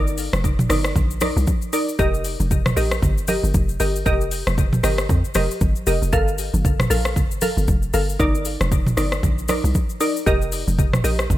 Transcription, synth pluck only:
0.00 0.64 D#4 medium
0.00 0.65 A#4 medium
0.00 0.65 D5 loud
0.70 0.94 D#4 medium
0.70 0.94 A#4 medium
0.70 0.94 D5 medium
1.21 1.33 D#4 medium
1.21 1.34 A#4 medium
1.21 1.34 D5 medium
1.73 1.85 D#4 medium
1.73 1.85 A#4 medium
1.73 1.85 D5 medium
1.99 2.71 G4 medium
1.99 2.72 A#4 medium
1.99 2.72 D#5 loud
2.76 3.01 G4 medium
2.76 3.01 A#4 medium
2.76 3.01 D#5 medium
3.28 3.40 G4 medium
3.28 3.40 A#4 medium
3.28 3.41 D#5 medium
3.80 3.92 G4 medium
3.80 3.92 A#4 medium
3.80 3.92 D#5 medium
4.06 4.78 G4 medium
4.06 4.78 A#4 medium
4.06 4.79 D#5 loud
4.83 5.08 G4 medium
4.83 5.08 A#4 medium
4.83 5.08 D#5 medium
5.35 5.47 G4 medium
5.35 5.47 A#4 medium
5.35 5.47 D#5 medium
5.87 5.99 G4 medium
5.87 5.99 A#4 medium
5.87 5.99 D#5 medium
6.13 6.85 A4 medium
6.13 6.85 A#4 medium
6.13 6.85 F5 loud
6.90 7.14 A4 medium
6.90 7.15 A#4 medium
6.90 7.15 F5 medium
7.42 7.54 A4 medium
7.42 7.54 A#4 medium
7.42 7.54 F5 medium
7.94 8.06 A4 medium
7.94 8.06 A#4 medium
7.94 8.06 F5 medium
8.20 8.92 D#4 loud
8.20 8.92 A#4 medium
8.20 8.92 D5 loud
8.97 9.21 D#4 medium
8.97 9.22 A#4 medium
8.97 9.22 D5 medium
9.49 9.61 D#4 medium
9.49 9.61 A#4 medium
9.49 9.61 D5 medium
10.01 10.13 D#4 medium
10.01 10.13 A#4 medium
10.01 10.13 D5 medium
10.26 10.99 G4 medium
10.26 10.99 A#4 medium
10.26 10.99 D#5 loud
11.04 11.28 G4 medium
11.04 11.28 A#4 medium
11.04 11.29 D#5 medium

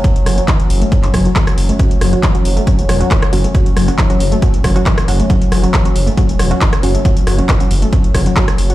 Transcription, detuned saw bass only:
0.26 0.40 F#1 medium
0.70 0.84 F#1 loud
1.03 1.10 F#1 medium
1.14 1.27 F#1 medium
1.57 1.71 F#1 loud
2.01 2.15 F#1 loud
2.45 2.59 F#1 medium
2.78 2.85 E1 medium
2.89 3.02 E1 medium
3.33 3.46 F#1 medium
3.76 3.90 F#1 loud
4.20 4.34 F#1 loud
4.54 4.60 F#1 medium
4.64 4.78 F#1 medium
5.08 5.22 F#1 loud
5.52 5.65 F#1 loud
5.95 6.09 F#1 medium
6.29 6.35 E1 medium
6.39 6.53 E1 loud
6.83 6.97 F#1 medium
7.27 7.41 F#1 loud
7.71 7.84 F#1 loud
8.04 8.10 F#1 medium
8.14 8.28 F#1 medium
8.58 8.72 F#1 loud

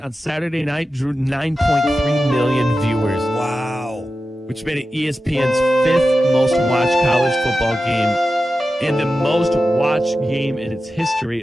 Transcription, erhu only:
1.57 1.89 F5 medium
1.87 2.33 D5 medium
2.32 2.45 C5 medium
2.46 2.67 C5 medium
2.67 2.78 C5 soft
2.77 3.05 A4 medium
3.06 3.59 A4 medium
5.38 5.97 C5 medium
5.96 6.22 D5 medium
6.23 6.55 D5 medium
6.53 6.83 F5 medium
6.82 7.14 A5 medium
7.12 7.72 G5 medium
7.71 8.61 F5 medium
8.60 8.89 D5 medium
8.91 9.76 A4 medium
10.99 11.23 A5 medium

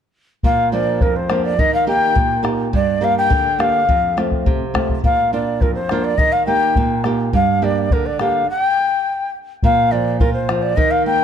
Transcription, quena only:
0.44 0.71 F5 medium
0.72 1.03 D5 medium
1.01 1.17 A#4 medium
1.15 1.43 C5 medium
1.44 1.60 D5 medium
1.59 1.73 D#5 medium
1.74 1.87 F5 medium
1.88 2.41 G5 medium
2.75 3.05 D5 medium
3.03 3.17 F5 medium
3.17 3.61 G5 medium
3.60 4.17 F5 medium
5.04 5.30 F5 medium
5.32 5.62 D5 medium
5.61 5.74 A#4 medium
5.74 6.05 C5 medium
6.04 6.19 D5 medium
6.17 6.33 D#5 medium
6.32 6.45 F5 medium
6.46 7.00 G5 medium
7.34 7.65 F5 medium
7.63 7.94 D5 medium
7.92 8.07 A#4 medium
8.05 8.19 D5 medium
8.20 8.46 F5 medium
8.49 8.61 F#5 loud
8.61 9.31 G5 loud
9.64 9.92 F5 medium
9.91 10.19 D5 medium
10.19 10.32 A#4 medium
10.33 10.63 C5 medium
10.62 10.77 D5 medium
10.76 10.92 D#5 medium
10.90 11.05 F5 medium
11.06 11.23 G5 loud

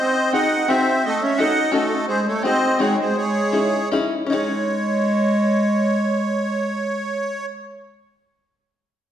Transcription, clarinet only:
0.00 0.32 C4 medium
0.34 0.67 D#4 medium
0.69 1.02 C4 medium
1.06 1.22 A3 medium
1.23 1.38 C#4 medium
1.41 1.73 D#4 medium
1.74 2.06 A3 medium
2.09 2.25 G#3 medium
2.29 2.44 A3 medium
2.46 2.78 C4 medium
2.80 2.97 G#3 medium
2.98 3.14 G#3 medium
3.15 3.88 G#3 medium
4.33 7.47 G#3 medium

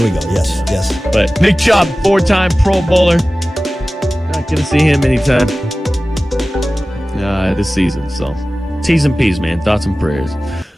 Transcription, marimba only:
0.67 0.85 E5 medium
1.04 1.10 D5 medium
1.13 1.22 D5 medium
1.36 1.54 D5 medium
2.65 3.25 G5 medium
4.34 4.51 A5 medium
4.71 4.76 G5 medium
4.79 4.89 G5 medium
5.02 5.12 D5 medium
5.17 5.22 D5 medium

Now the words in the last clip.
we go. Yes, yes. But Nick Chubb, four-time Pro Bowler. Not going to see him anytime uh, this season. So, T's and P's, man. Thoughts and prayers.